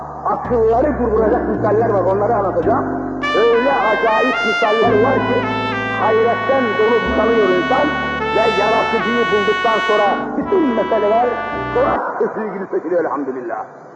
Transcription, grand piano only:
Already playing: G3 B3 D4 D#4 F4
1.15 G3 A#3
1.21 D4 D#4
1.27 F4
2.63 C4 D#4 F4 G4
4.81 G3 A3 B3
4.85 C4 E4
7.00 F#3 A3
7.06 B3 C4
7.11 E4
8.19 A4
8.76 F#4
10.02 A3 B3
10.09 D4
10.14 F#4
11.52 D4 E4 G4

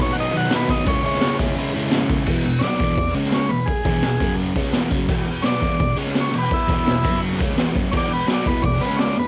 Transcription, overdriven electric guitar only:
Already playing: F#3 B3 D#4
0.00 B2 D#3
0.15 D#3 F#3 B3 D#4
0.32 B2 D#3 F#3 B3 D#4
0.49 D#3 F#3 B3 D#4
0.67 F#3 B3 D#4
0.85 C#3 G#3 C#4 E4
1.03 G#3 C#4 E4
1.20 C#3 G#3 C#4 E4
1.39 C#3 G#3 C#4 E4
1.55 C#3 G#3 C#4 E4
1.73 C#3 G#3 C#4 E4
1.91 C#3 G#3 C#4 E4
2.09 G#3 C#4 E4
2.29 E2 B2 E3
2.45 E2 B2
2.62 B2 F#3 B3
2.79 E2 B2 E3
2.98 E2 B2
3.14 C#3 G#3 C#4
3.49 E2 B2
3.85 E2 B2 E3
4.03 E2 B2
4.20 F#2 C#3 F#3
4.55 C#3 G#3 C#4
4.74 E2 B2 E3
4.91 F#2 C#3 F#3
5.08 E2 B2 E3
5.26 E2 B2
5.43 B2 F#3 B3
5.61 E2 B2 E3
5.80 E2 B2
5.96 C#3 G#3 C#4
6.32 E2 B2
6.68 E2 B2 E3
6.86 E2 B2
7.03 F#2 C#3 F#3
7.39 C#3 G#3 C#4
7.55 E2 B2 E3
7.73 F#2 C#3 F#3
7.91 E2 B2 E3
8.09 E2 B2
8.27 B2 F#3 B3
8.45 E2 B2 E3
8.63 E2 B2
8.80 C#3 G#3 C#4
9.17 E2 B2

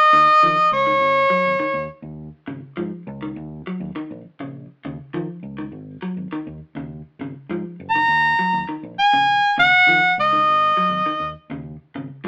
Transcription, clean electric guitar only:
0.13 D#3
0.43 F3
0.87 D#3
1.30 F#3
1.60 D#3
2.47 C#3
2.77 F3
3.22 D#3
3.67 F#3
3.96 D#3
4.40 C#3
4.85 C#3
5.14 F3
5.58 D#3
6.02 F#3
6.32 D#3
6.77 C#3
7.21 C#3
7.51 F3
7.95 D#3
8.39 F#3
8.69 D#3
9.13 C#3
9.58 C#3
9.88 F3
10.33 D#3
10.77 F#3
11.06 D#3
11.51 C#3
11.96 C#3

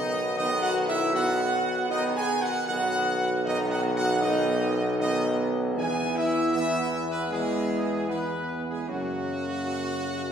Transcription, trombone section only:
Already playing: D#3 B3
0.37 D#3 B3
1.14 D#3 B3
1.91 D#3 B3
2.69 D#3 B3
3.45 D#3 B3
4.23 D#3 B3
5.00 D#3 B3
5.76 E3 B3
6.53 E3 B3
7.31 E3 B3
8.09 E3 B3
8.88 C#3 A#3

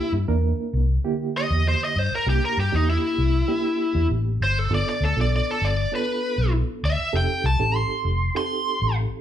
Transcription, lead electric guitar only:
Already playing: E4
1.37 D#5
1.68 C5
1.84 D#5
1.99 C5
2.15 A#4
2.30 G4
2.45 A#4
2.60 G4
2.76 D#4
2.90 E4
4.43 C5
4.59 A4
4.74 D5
4.89 D5
5.05 A4
5.21 D5
5.36 D5
5.51 A4
5.65 D5
5.95 B4
6.85 E5
7.16 G5
7.46 A5
7.75 C6
8.37 C6

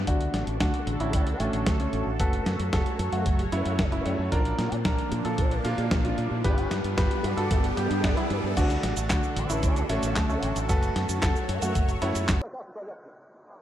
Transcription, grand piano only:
0.07 D4 F#4
0.60 D4 F#4
1.00 C#4 E4
1.40 A3 C#4
1.80 A3 C#4
2.20 F#4 A4
2.73 F#4 A4
3.13 A3 F#4
3.52 C#4 E4
3.92 C#4 E4
4.32 D4 A#4
4.85 D4 A#4
5.25 F4 A4
5.65 D4 F4
6.04 D4 F4
6.44 G4 B4
6.97 G4 B4
7.37 F#4 A4
7.77 B3 G4
8.17 G3 E4
8.57 D4 F#4
9.10 D4 F#4
9.50 C#4 E4
9.89 A3 C#4
10.29 A3 C#4
10.69 F#4 A4
11.22 F#4 A4
11.62 A3 F#4
12.02 C#4 E4

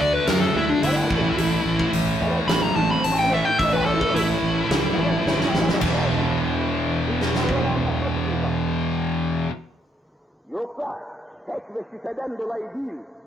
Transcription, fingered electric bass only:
0.01 D2
0.28 F#2
0.55 D2
0.83 G1
1.10 A1
1.38 A1
1.65 A1
1.93 A1
2.21 E2
2.47 A1
2.76 A1
3.04 A1
3.59 A1
4.14 A1
4.42 A1
4.69 C#2
4.97 A1
5.26 G1
5.53 A1
5.81 E1

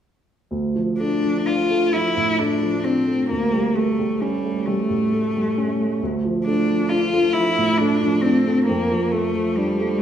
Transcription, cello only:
0.99 D4
1.47 F4
1.93 E4
2.39 D4
2.84 C4
3.30 A#3
3.76 A3
4.21 G3
4.66 A3
6.45 D4
6.89 F4
7.33 E4
7.78 D4
8.21 C4
8.66 A#3
9.11 A3
9.56 G3

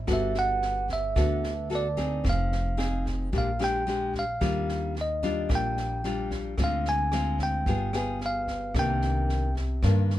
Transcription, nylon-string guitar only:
0.07 G3 B3 F#4 A4
1.16 D3 B3 F#4 A4
1.70 B3 F#4 A4
1.97 C4 D#4 G#4
2.24 F3
2.77 C4 D#4 G#4
3.33 A#2 G#3 D4 G4
3.59 G#3 D4 G4
3.87 G#3 D4 G4
4.41 D#3 G3 D4 F4
5.23 G3 D4 F4
5.49 A#2
6.04 G3 D4 F4
6.58 D3 G#3 C4 F4
7.13 G#3 C4 F4
7.67 G3 B3 F4 G#4
7.94 B3 F4 G#4
8.75 C3 D#3 A#3 D4
9.83 G2 D#3 A#3 D4

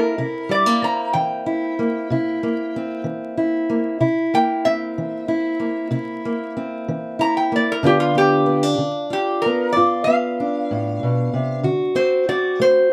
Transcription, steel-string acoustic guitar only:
Already playing: A#3 C4 E4
0.18 C3 E4
0.49 G3
0.66 A#3
0.82 C4
1.14 E3
1.46 E4
1.79 A#3
2.10 C3 E4
2.43 A#3
2.76 C4
3.04 E3
3.38 E4
3.69 A#3
4.00 C3 E4
4.34 A#3
4.66 C4
4.98 E3
5.28 E4
5.60 A#3
5.91 C3 E4
6.25 A#3
6.57 C4
6.88 E3
7.19 E4
7.52 A#3
7.83 G2 D3 B3 D4 F4
8.15 B3
8.46 B3
8.63 D4
8.78 D3
9.10 F4
9.46 B3
9.76 G2 F4
10.07 B3
10.40 D4
10.71 A2
11.03 B2
11.33 C3
11.63 D3 F#4
11.95 C4
12.29 F#4
12.60 A3

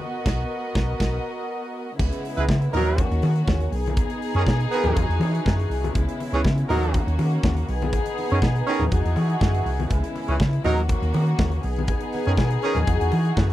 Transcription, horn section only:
2.37 G#3 E4 B4
2.73 F#3 D#4 A#4
4.35 D#3 C#4 G#4
4.71 D#3 B3 G#4
6.33 E3 C#4 G#4
6.69 F#3 D#4 A#4
8.31 D#3 C#4 G#4
8.67 D#3 C#4 G#4
10.28 E3 C#4 G#4
10.65 F#3 D#4 A#4
12.26 D#3 C#4 G#4
12.63 D#3 C#4 G#4

